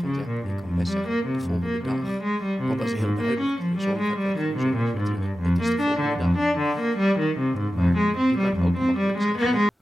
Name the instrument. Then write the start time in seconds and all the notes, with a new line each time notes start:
cello
0.06 C#3
0.28 A#2
0.46 G2
0.67 F2
0.89 G3
1.08 A#3
1.26 C3
1.45 F2
1.65 A#3
1.84 C3
2.05 G3
2.23 G#3
2.43 G3
2.61 C3
2.81 A#3
3.00 G#2
3.22 A#3
3.40 C#4
3.61 F3
3.78 G3
3.99 G#3
4.19 G3
4.38 D#3
4.57 C3
4.77 A#2
4.98 G#2
5.19 G2
5.39 F2
5.62 A#3
5.81 D4
6.00 D3
6.19 F2
6.38 D4
6.58 D3
6.79 A#3
6.98 G3
7.19 D#3
7.38 C3
7.58 G#2
7.75 F2
7.98 G#3
8.17 C4
8.38 G3
8.56 F2
8.77 C4
8.98 G3
9.18 G#3
9.38 B3
9.57 G#3